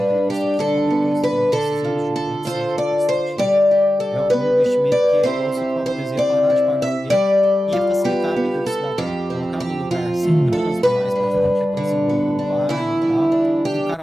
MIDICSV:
0, 0, Header, 1, 2, 480
1, 0, Start_track
1, 0, Tempo, 620476
1, 1182, Time_signature, 6, 3, 24, 8
1, 10787, End_track
2, 0, Start_track
2, 0, Title_t, "Twelve-string acoustic guitar"
2, 0, Program_c, 0, 25
2, 0, Note_on_c, 0, 43, 75
2, 0, Note_on_c, 0, 62, 41
2, 0, Note_on_c, 0, 71, 99
2, 221, Note_off_c, 0, 71, 0
2, 232, Note_on_c, 0, 67, 78
2, 455, Note_on_c, 0, 50, 60
2, 463, Note_off_c, 0, 67, 0
2, 466, Note_on_c, 0, 69, 85
2, 699, Note_on_c, 0, 59, 41
2, 944, Note_off_c, 0, 69, 0
2, 956, Note_on_c, 0, 71, 89
2, 1150, Note_off_c, 0, 43, 0
2, 1152, Note_off_c, 0, 59, 0
2, 1167, Note_off_c, 0, 50, 0
2, 1176, Note_on_c, 0, 50, 74
2, 1180, Note_off_c, 0, 62, 0
2, 1183, Note_on_c, 0, 69, 95
2, 1189, Note_off_c, 0, 71, 0
2, 1427, Note_on_c, 0, 65, 44
2, 1660, Note_off_c, 0, 69, 0
2, 1669, Note_on_c, 0, 69, 81
2, 1886, Note_off_c, 0, 65, 0
2, 1895, Note_on_c, 0, 65, 56
2, 1910, Note_on_c, 0, 72, 93
2, 2146, Note_off_c, 0, 72, 0
2, 2151, Note_on_c, 0, 74, 84
2, 2385, Note_off_c, 0, 74, 0
2, 2386, Note_off_c, 0, 69, 0
2, 2388, Note_on_c, 0, 72, 93
2, 2590, Note_off_c, 0, 65, 0
2, 2616, Note_on_c, 0, 55, 74
2, 2622, Note_off_c, 0, 72, 0
2, 2626, Note_on_c, 0, 74, 103
2, 2871, Note_on_c, 0, 67, 44
2, 3092, Note_off_c, 0, 67, 0
2, 3095, Note_on_c, 0, 69, 83
2, 3323, Note_off_c, 0, 69, 0
2, 3326, Note_on_c, 0, 71, 88
2, 3340, Note_off_c, 0, 50, 0
2, 3350, Note_on_c, 0, 59, 56
2, 3582, Note_off_c, 0, 59, 0
2, 3584, Note_off_c, 0, 74, 0
2, 3591, Note_on_c, 0, 59, 41
2, 3805, Note_on_c, 0, 74, 96
2, 4038, Note_off_c, 0, 59, 0
2, 4047, Note_off_c, 0, 74, 0
2, 4050, Note_on_c, 0, 72, 103
2, 4055, Note_off_c, 0, 71, 0
2, 4059, Note_on_c, 0, 48, 69
2, 4064, Note_on_c, 0, 60, 41
2, 4070, Note_on_c, 0, 64, 48
2, 4077, Note_on_c, 0, 67, 47
2, 4305, Note_off_c, 0, 67, 0
2, 4308, Note_on_c, 0, 67, 42
2, 4524, Note_off_c, 0, 72, 0
2, 4533, Note_on_c, 0, 72, 84
2, 4766, Note_off_c, 0, 60, 0
2, 4775, Note_on_c, 0, 60, 60
2, 4778, Note_off_c, 0, 72, 0
2, 4786, Note_on_c, 0, 74, 101
2, 5017, Note_off_c, 0, 64, 0
2, 5027, Note_on_c, 0, 64, 43
2, 5264, Note_off_c, 0, 74, 0
2, 5277, Note_on_c, 0, 76, 100
2, 5324, Note_off_c, 0, 55, 0
2, 5470, Note_off_c, 0, 60, 0
2, 5472, Note_off_c, 0, 48, 0
2, 5476, Note_off_c, 0, 64, 0
2, 5477, Note_off_c, 0, 67, 0
2, 5490, Note_off_c, 0, 76, 0
2, 5494, Note_on_c, 0, 74, 110
2, 5506, Note_on_c, 0, 55, 74
2, 5749, Note_on_c, 0, 69, 42
2, 5976, Note_on_c, 0, 65, 86
2, 6223, Note_on_c, 0, 59, 59
2, 6225, Note_off_c, 0, 69, 0
2, 6228, Note_on_c, 0, 67, 90
2, 6458, Note_off_c, 0, 74, 0
2, 6461, Note_off_c, 0, 59, 0
2, 6470, Note_on_c, 0, 59, 43
2, 6699, Note_off_c, 0, 65, 0
2, 6700, Note_off_c, 0, 67, 0
2, 6703, Note_on_c, 0, 69, 89
2, 6915, Note_off_c, 0, 55, 0
2, 6918, Note_off_c, 0, 59, 0
2, 6943, Note_off_c, 0, 69, 0
2, 6947, Note_on_c, 0, 41, 76
2, 6948, Note_on_c, 0, 67, 83
2, 7195, Note_on_c, 0, 60, 46
2, 7421, Note_off_c, 0, 67, 0
2, 7430, Note_on_c, 0, 67, 84
2, 7663, Note_off_c, 0, 67, 0
2, 7665, Note_on_c, 0, 53, 62
2, 7666, Note_on_c, 0, 65, 72
2, 7913, Note_on_c, 0, 57, 42
2, 8140, Note_off_c, 0, 65, 0
2, 8143, Note_on_c, 0, 69, 82
2, 8355, Note_off_c, 0, 53, 0
2, 8356, Note_off_c, 0, 41, 0
2, 8358, Note_off_c, 0, 57, 0
2, 8360, Note_off_c, 0, 60, 0
2, 8377, Note_off_c, 0, 69, 0
2, 8380, Note_on_c, 0, 71, 97
2, 8394, Note_on_c, 0, 43, 74
2, 8630, Note_on_c, 0, 62, 44
2, 9105, Note_on_c, 0, 50, 60
2, 9356, Note_on_c, 0, 59, 43
2, 9574, Note_off_c, 0, 62, 0
2, 9583, Note_on_c, 0, 62, 44
2, 9793, Note_off_c, 0, 62, 0
2, 9798, Note_off_c, 0, 43, 0
2, 9800, Note_off_c, 0, 59, 0
2, 9817, Note_on_c, 0, 40, 75
2, 9820, Note_off_c, 0, 71, 0
2, 9827, Note_on_c, 0, 64, 86
2, 10069, Note_on_c, 0, 55, 44
2, 10302, Note_on_c, 0, 62, 44
2, 10544, Note_off_c, 0, 64, 0
2, 10561, Note_on_c, 0, 67, 88
2, 10782, Note_off_c, 0, 62, 0
2, 10787, Note_off_c, 0, 40, 0
2, 10787, Note_off_c, 0, 50, 0
2, 10787, Note_off_c, 0, 55, 0
2, 10787, Note_off_c, 0, 67, 0
2, 10787, End_track
0, 0, End_of_file